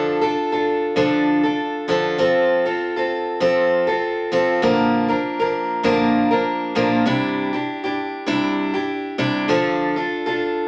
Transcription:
Already playing: D3 F3 D4 F4 A4
0.21 D4 F4 A4
0.52 D4 F4 A4
0.96 D3 F3 D4 F4 A4
1.43 D4 F4 A4
1.88 D3 F3 D4 F4 A4
2.18 F3 C4 F4 A4
2.65 C4 F4 A4
2.96 C4 F4 A4
3.40 F3 C4 F4 A4
3.87 C4 F4 A4
4.32 F3 C4 F4 A4
4.62 A#2 D3 F3 A#3 D4 A#4
5.08 F3 A#3 D4 A#4
5.40 F3 A#3 D4 A#4
5.83 A#2 D3 F3 A#3 D4 A#4
6.31 F3 A#3 D4 A#4
6.75 A#2 D3 F3 A#3 D4 A#4
7.06 C3 G3 D4 E4 G4
7.53 D4 E4 G4
7.84 D4 E4 G4
8.26 C3 G3 D4 E4 G4
8.74 D4 E4 G4
9.18 C3 G3 D4 E4 G4
9.48 D3 F3 D4 F4 A4
9.96 D4 F4 A4
10.26 D4 F4 A4

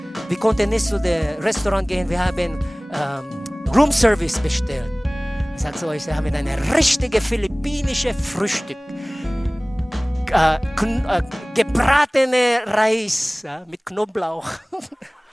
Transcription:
Already playing: E3 F#3 G#3 B3 C#4
0.02 B4
0.16 C#5, snare, clap, closed hi-hat
0.37 closed hi-hat
0.51 A1 E3 G#3 A3 B3 C#4, kick, closed hi-hat
0.72 C#5
0.86 E5, closed hi-hat
1.06 E5
1.20 C#5, kick, closed hi-hat
1.42 closed hi-hat
1.56 G#1, snare, clap, closed hi-hat
1.91 E1 E3 F#3 G#3 B3 C#4, closed hi-hat
2.23 E3 F#3 G#3 B3 C#4 C#5, kick, closed hi-hat
2.61 kick, closed hi-hat
2.81 B4
2.95 C#5, snare, clap, closed hi-hat
3.16 closed hi-hat
3.29 E3 F#3 G#3 B3 C#4, closed hi-hat
3.51 C#5
3.65 F#1 E3 F#3 G#3 A3 B3 E5, kick, closed hi-hat
3.85 E5
4.00 B4, kick, closed hi-hat
4.21 closed hi-hat
4.35 B1, snare, clap, closed hi-hat
4.70 D#1, closed hi-hat
5.04 E1 E3 F#3 G#3 B3 C#4, kick
5.40 kick
5.60 B3, kick
5.74 C#4, snare, clap
6.09 A1 E3 G#3 A3 B3 C#4
6.29 C#4, kick
6.44 E4
6.64 E4
6.79 C#4, kick
7.00 kick
7.14 G#1, snare, clap
7.49 E1 E3 F#3 G#3 B3 C#4
7.82 E3 F#3 G#3 B3 C#4, kick
8.19 kick
8.40 B3
8.53 C#4, snare, clap
8.87 E3 F#3 G#3 B3 C#4
9.08 C#4
9.23 F#1 E3 F#3 G#3 A3 B3 E4
9.45 E4, kick
9.59 B3
9.79 kick
9.93 B1, snare, clap
10.14 snare
10.28 D#1
10.62 E1 E3 F#3 G#3 B3 C#4, kick
10.98 kick
11.19 B3, kick
11.32 C#4, snare, clap
11.68 A1 E3 G#3 A3 B3 C#4
11.87 C#4, kick

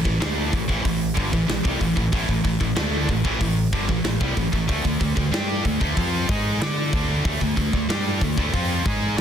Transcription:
0.05 A1 A2 E3, kick
0.20 D2 D3 A3 D4, snare, open hi-hat
0.52 A1 A2 E3, kick, open hi-hat
0.68 A1 A2 E3, kick
0.83 A1 A2 E3, kick, open hi-hat
1.15 G1 G2 D3, kick
1.32 A1 A2 E3, kick
1.48 A1 A2 E3, snare, open hi-hat
1.64 C2 C3 G3, kick
1.80 A1 A2 E3, kick, open hi-hat
1.96 A1 A2 E3, kick
2.12 A1 A2 E3, kick, open hi-hat
2.29 A1 A2 E3, kick
2.44 A1 A2 E3, kick, open hi-hat
2.60 A1 A2 E3, kick
2.75 D2 D3 A3 D4, snare, open hi-hat
3.08 A1 A2 E3, kick, open hi-hat
3.24 A1 A2 E3, kick
3.40 A1 A2 E3, kick, open hi-hat
3.73 G1 G2 D3, kick, open hi-hat
3.88 A1 A2 E3, kick
4.04 A1 A2 E3, snare, open hi-hat
4.20 C2 C3 G3, kick
4.36 A1 A2 E3, kick, open hi-hat
4.52 A1 A2 E3, kick
4.68 D2 D3 A3, kick, open hi-hat
4.84 D2 D3 A3, kick
5.00 D2 D3 A3, kick, open hi-hat
5.16 D2 D3 A3, kick
5.31 G2 G3 D4 G4, snare, open hi-hat
5.64 D2 D3 A3, kick, open hi-hat
5.80 D2 D3 A3, kick
5.97 F2 F3 C4 F4, kick, open hi-hat
6.29 G#2 G#3 D#4 G#4, kick, open hi-hat
6.61 D3 D4 A4 D5, snare, open hi-hat
6.93 D2 D3 A3 D4, kick, open hi-hat
7.25 D2 D3 A3, kick, open hi-hat
7.41 D2 D3 A3, kick
7.56 D2 D3 A3, kick, open hi-hat
7.73 D2 D3 A3, kick
7.89 G2 G3 D4 G4, snare, open hi-hat
8.21 D2 D3 A3, kick, open hi-hat
8.37 D2 D3 A3, kick
8.53 F2 F3 C4 F4, kick, open hi-hat
8.85 G#2 G#3 D#4 G#4, kick
9.17 D4

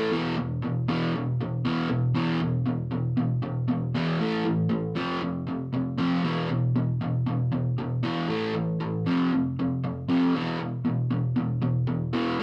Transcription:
Already playing: A2 E3 A3
0.12 E2 B2 E3
0.38 E2 B2
0.63 E2 B2
0.88 E2 B2 E3
1.15 E2 B2
1.41 E2 B2
1.65 E2 B2 E3
1.89 E2 B2
2.14 E2 B2 E3
2.41 E2 B2
2.66 E2 B2
2.91 E2 B2
3.17 E2 B2
3.42 E2 B2
3.68 E2 B2
3.94 E2 B2 E3
4.20 A2 E3 A3
4.45 A2 E3
4.70 A2 E3
4.96 F2 C3 F3
5.22 F2 C3
5.47 F2 C3
5.73 F2 C3
5.98 F2 C3 F3
6.24 E2 B2 E3
6.50 E2 B2
6.76 E2 B2
7.01 E2 B2
7.27 E2 B2
7.52 E2 B2
7.78 E2 B2
8.03 E2 B2 E3
8.29 A2 E3 A3
8.54 A2 E3
8.80 A2 E3
9.06 F2 C3 F3
9.32 F2 C3
9.59 F2 C3
9.84 F2 C3
10.09 F2 C3 F3
10.35 E2 B2 E3
10.59 E2 B2
10.85 E2 B2
11.11 E2 B2
11.36 E2 B2
11.62 E2 B2
11.87 E2 B2
12.13 E2 B2 E3

